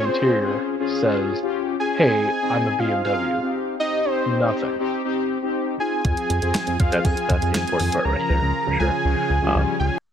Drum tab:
HH |----------------|----------------|----------------|xxxxxxxxxxxxxxox|
CP |----------------|----------------|----------------|----x-------x---|
SD |----------------|----------------|----------------|----o-------o---|
BD |----------------|----------------|----------------|o-----o-o-o-----|

HH |----------------|
CP |----------------|
SD |----------------|
BD |----------------|